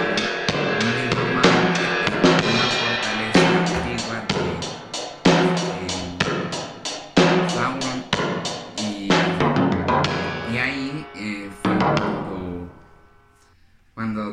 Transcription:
0.17 ride medium
0.48 kick loud
0.48 ride loud
0.80 ride medium
1.12 kick medium
1.12 ride medium
1.44 snare loud
1.44 ride loud
1.75 ride medium
2.07 kick medium
2.24 snare medium
2.39 kick loud
2.39 crash medium
2.71 closed hi-hat medium
3.03 closed hi-hat medium
3.34 snare loud
3.34 closed hi-hat medium
3.66 closed hi-hat medium
3.98 closed hi-hat medium
4.30 kick loud
4.30 closed hi-hat medium
4.62 closed hi-hat medium
4.94 closed hi-hat medium
5.25 snare loud
5.25 closed hi-hat medium
5.57 closed hi-hat medium
5.89 closed hi-hat medium
6.20 kick loud
6.20 closed hi-hat medium
6.52 closed hi-hat medium
6.85 closed hi-hat medium
7.17 snare medium
7.17 closed hi-hat medium
7.49 closed hi-hat medium
7.81 closed hi-hat medium
8.13 kick medium
8.13 closed hi-hat medium
8.45 closed hi-hat medium
8.78 closed hi-hat medium
9.10 snare soft
9.40 high tom medium
9.56 mid tom medium
9.72 mid tom medium
9.88 floor tom medium
10.04 kick medium
10.04 ride medium
11.65 mid tom soft
11.80 floor tom medium
11.97 kick medium

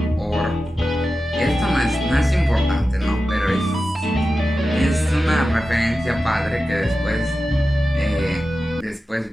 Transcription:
0.11 0.76 E1 loud
0.32 0.59 E3 medium
0.32 0.58 B3 medium
0.32 0.58 D4 medium
0.32 0.58 G#4 medium
0.67 muted clean electric guitar stroke medium
0.78 1.43 E1 medium
0.78 1.06 E3 medium
0.78 1.07 B3 medium
0.78 1.07 D4 medium
0.78 1.07 G#4 loud
0.82 1.02 B4 medium
1.04 1.46 D5 medium
1.33 1.44 E3 medium
1.33 1.45 B3 medium
1.33 1.45 D4 loud
1.33 1.46 G#4 loud
1.46 2.11 B1 medium
1.46 1.67 E3 medium
1.46 1.67 B3 medium
1.46 1.67 D4 medium
1.46 1.67 G#4 medium
1.46 1.91 G5 loud
1.68 1.88 E3 medium
1.68 1.88 B3 medium
1.68 1.89 D4 medium
1.68 1.89 G#4 medium
1.89 2.00 E3 medium
1.89 2.00 B3 medium
1.89 2.00 D4 medium
1.89 1.99 G#4 medium
1.94 2.58 E5 medium
2.01 2.20 E3 medium
2.01 2.20 B3 medium
2.01 2.20 D4 medium
2.01 2.19 G#4 loud
2.13 2.78 C#2 medium
2.56 2.72 E3 medium
2.56 2.72 B3 medium
2.56 2.72 D4 medium
2.56 2.72 G#4 medium
2.80 3.45 B1 loud
3.01 3.27 B2 medium
3.01 3.27 F#3 medium
3.01 3.27 A3 medium
3.01 3.27 D#4 medium
3.29 3.71 D6 loud
3.35 muted clean electric guitar stroke soft
3.47 4.13 F#2 medium
3.47 3.76 B2 medium
3.47 3.76 F#3 medium
3.47 3.76 A3 medium
3.47 3.76 D#4 medium
3.74 3.94 B5 medium
3.96 4.16 A5 medium
4.03 4.14 B2 medium
4.03 4.14 F#3 medium
4.03 4.14 A3 medium
4.03 4.15 D#4 loud
4.14 4.80 D#2 medium
4.14 4.37 B2 medium
4.14 4.36 F#3 medium
4.14 4.36 A3 medium
4.14 4.35 D#4 medium
4.14 4.38 G5 medium
4.37 4.57 B2 medium
4.37 4.57 F#3 medium
4.37 4.58 A3 medium
4.37 4.58 D#4 medium
4.37 4.58 D5 medium
4.58 4.70 B2 medium
4.58 4.70 F#3 medium
4.58 4.69 A3 medium
4.58 4.69 D#4 medium
4.58 5.49 D#5 medium
4.63 4.83 B4 medium
4.70 4.89 B2 medium
4.70 4.89 F#3 medium
4.70 4.89 A3 medium
4.70 4.89 D#4 loud
4.82 5.47 D#2 medium
4.82 5.05 A#4 loud
5.08 5.50 B4 loud
5.25 5.41 B2 medium
5.25 5.41 F#3 medium
5.25 5.41 A3 loud
5.25 5.42 D#4 loud
5.49 6.14 E1 medium
5.49 5.89 E2 medium
5.49 5.89 B2 medium
5.49 6.82 E5 loud
5.93 6.14 E2 medium
5.93 6.15 B2 medium
6.17 6.82 E1 medium
6.17 6.56 E2 medium
6.17 6.56 C#3 medium
6.59 6.81 E2 medium
6.59 6.82 B2 medium
6.83 7.49 B1 medium
6.83 7.23 E2 medium
6.83 7.23 D3 medium
6.83 8.22 D5 medium
7.27 7.49 E2 medium
7.27 7.49 D3 medium
7.51 8.16 C#2 medium
7.51 7.90 E2 medium
7.51 7.90 C#3 medium
7.94 8.16 E2 medium
7.94 8.16 B2 medium
8.18 8.81 E1 medium
8.18 8.57 E2 medium
8.18 8.58 B2 medium
8.18 8.81 B4 medium
8.61 8.81 E2 medium
8.61 8.81 B2 medium

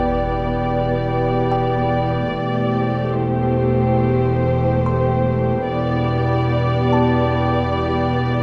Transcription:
0.00 2.33 E1 soft
0.00 2.33 E2 soft
0.00 2.33 B3 soft
0.00 2.33 G4 soft
0.00 2.33 B4 soft
0.00 2.33 D5 soft
0.00 3.16 D5 soft
0.00 1.50 G5 soft
0.00 2.33 G5 soft
0.00 sub drop soft
1.51 3.99 G5 soft
2.37 5.65 E1 soft
2.37 5.65 E2 soft
2.37 5.69 A3 soft
2.37 5.65 G4 soft
2.37 5.69 A4 soft
2.37 5.69 C5 soft
2.37 5.66 G5 soft
3.22 5.70 C5 soft
4.86 7.30 C6 soft
5.69 8.42 E1 soft
5.69 8.42 E2 soft
5.69 8.42 B3 soft
5.69 8.42 G4 soft
5.69 8.42 D5 soft
5.69 8.42 G5 soft
6.93 8.42 A5 soft

